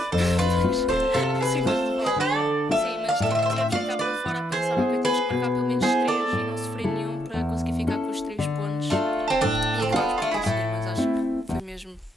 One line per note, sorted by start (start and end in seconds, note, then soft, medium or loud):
0.12 0.62 F2 medium
0.12 0.36 A4 medium
0.12 0.36 C5 medium
0.39 0.86 F4 medium
0.39 0.88 B4 medium
0.63 1.05 A3 soft
0.63 1.05 C4 soft
0.63 1.05 F4 soft
0.89 1.13 A4 medium
0.89 1.15 C5 medium
1.14 1.65 C3 medium
1.14 1.38 F4 medium
1.14 1.41 A4 medium
1.41 1.65 G#4 medium
1.41 1.66 B4 medium
1.65 2.07 A3 soft
1.65 2.07 C4 soft
1.65 2.07 F4 medium
1.65 2.03 A4 medium
1.65 2.03 C5 medium
2.06 2.18 G#4 medium
2.06 2.19 B4 medium
2.16 2.67 D3 medium
2.16 2.67 A4 medium
2.21 2.71 D5 medium
2.69 3.11 A3 medium
2.69 3.11 D4 soft
2.69 3.12 F4 medium
2.69 3.07 A4 medium
2.69 3.07 E5 medium
3.09 3.22 D5 medium
3.09 3.21 F5 medium
3.20 3.71 A2 medium
3.20 3.29 A4 medium
3.20 3.29 E5 medium
3.31 3.37 C5 medium
3.31 3.34 E5 medium
3.35 3.44 C5 medium
3.35 3.41 E5 medium
3.42 3.51 C5 medium
3.42 3.49 E5 medium
3.50 3.59 C5 medium
3.50 3.57 E5 medium
3.58 3.67 C5 medium
3.58 3.65 E5 medium
3.72 4.14 A3 soft
3.72 4.14 D4 soft
3.72 4.15 F4 medium
3.72 3.98 D5 medium
3.72 3.97 F5 loud
3.99 4.48 B4 medium
3.99 4.47 D5 medium
4.26 4.76 E3 medium
4.52 5.00 G#4 medium
4.52 5.00 C5 medium
4.77 5.18 B3 soft
4.77 5.18 E4 soft
4.77 5.19 G#4 medium
5.05 5.77 G#4 medium
5.05 5.77 B4 medium
5.30 5.80 B2 medium
5.81 6.22 B3 medium
5.81 6.23 E4 soft
5.81 6.23 G#4 soft
5.81 6.06 G#4 medium
5.81 6.06 C5 medium
6.08 8.10 A4 medium
6.08 8.10 D5 medium
6.33 6.83 A2 medium
6.84 7.25 C#3 soft
6.84 7.25 E4 soft
6.84 7.26 A4 medium
7.34 7.85 E2 medium
7.87 8.29 C#4 soft
7.87 8.28 E4 soft
7.87 8.29 A4 medium
8.39 8.89 D3 medium
8.90 9.26 A3 medium
8.90 9.32 D4 soft
8.90 9.27 F4 medium
8.90 9.33 F4 soft
8.90 9.33 A4 medium
9.28 9.43 C4 loud
9.28 9.40 A4 medium
9.41 9.93 A2 medium
9.41 9.78 D4 loud
9.41 9.77 A4 medium
9.80 9.94 C4 medium
9.80 9.92 A4 medium
9.92 10.19 B3 loud
9.92 10.35 D4 soft
9.92 10.17 F4 medium
9.92 10.35 F4 soft
9.92 10.35 A4 medium
10.18 10.31 F4 medium
10.22 10.33 A3 medium
10.31 10.45 G#3 medium
10.31 10.42 E4 medium
10.43 10.96 A2 medium
10.43 11.19 A3 medium
10.43 11.18 E4 medium
10.97 11.38 A3 medium
10.97 11.39 C4 soft
10.97 11.39 E4 medium
11.49 11.60 E2 medium